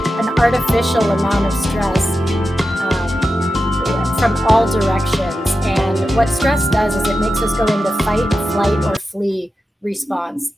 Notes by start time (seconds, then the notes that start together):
Already playing: G3 C4 E4 A4 C6
0.05 E3 G3 C4 E4 A4, cross-stick, closed hi-hat, shaker
0.22 C4 E4 A4, shaker
0.37 E1, kick, cross-stick, closed hi-hat, shaker
0.54 C4 E4 A4, shaker
0.68 E2 G3 B3 C4 E4, kick, closed hi-hat, shaker
0.86 C4 E4 A4, shaker
1.00 E2 G3 C4 E4 A4, closed hi-hat, shaker
1.17 C4 E4 A4, shaker
1.31 A1 E3 G3 C4 E4 A4, closed hi-hat, shaker
1.50 shaker
1.64 E1 G3 C4 E4 A4, closed hi-hat, shaker
1.81 C4 E4 A4, shaker
1.95 F1 F3 G3 A3 C4 E4 G4 A4, kick, closed hi-hat, shaker
2.13 shaker
2.27 G3 C4 E4 A4, closed hi-hat, shaker
2.44 C4 E4 A4, shaker
2.59 F3 G3 C4 E4 A4 F6, cross-stick, clap, closed hi-hat, shaker
2.76 C4 E4 A4, shaker
2.91 F1, cross-stick, clap, closed hi-hat, shaker
3.08 C4 E4 A4, shaker
3.21 F2 F3 A3 E4 G4 E6, kick, closed hi-hat, shaker
3.40 C4 E4 A4, shaker
3.54 G1 G3 C4 E4 A4 C6, closed hi-hat, shaker
3.72 C4 E4 A4, shaker
3.86 B1 F3 G3 C4 E4 A4, clap, closed hi-hat, shaker
4.05 shaker
4.18 F#1 G3 C4 E4 A4, closed hi-hat, shaker
4.35 C4 E4 A4, shaker
4.49 G1 G2 D3 F3 C4 D4 F4 G4, kick, closed hi-hat, shaker
4.67 shaker
4.81 D3 F3 C4 F4, closed hi-hat, shaker
4.99 F3 C4 F4, shaker
5.13 G2 D3 F3 C4 F4, cross-stick, clap, closed hi-hat, shaker
5.30 F3 C4 F4, shaker
5.45 G1, closed hi-hat, shaker
5.62 F3 C4 F4, shaker
5.76 G2 F3 C4 D4 G4, kick, closed hi-hat, shaker
5.94 F3 C4 F4, shaker
6.09 A1 D3 F3 C4 F4, closed hi-hat, shaker
6.26 F3 C4 F4, shaker
6.40 C2 G2 D3 F3 C4 F4 F6, clap, closed hi-hat, shaker
6.60 shaker
6.71 E1 E3 F3 G#3 D4 E4 G#4, kick, closed hi-hat, shaker
6.75 D4 F4
6.91 shaker
7.04 E3 G#3 D4 F4 E6, closed hi-hat, shaker
7.22 shaker
7.35 E3 G#3 D4 F4 D6, closed hi-hat, shaker
7.53 G#3 D4 F4, shaker
7.68 E3 G#3 D4 F4, cross-stick, clap, closed hi-hat, shaker
7.85 G#3 D4 F4, shaker
7.99 E1, cross-stick, clap, closed hi-hat, shaker
8.17 G#3 D4 F4, shaker
8.31 E2 F3 D4 E4 G#4, kick, closed hi-hat, shaker
8.48 G#3 D4 F4, shaker
8.63 D2 E3 G#3 D4 F4, closed hi-hat, shaker
8.81 G#3 D4 F4, shaker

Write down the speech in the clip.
an artificial amount of stress um, from all directions. And what stress does is it makes us go into fight, flight, or flee response.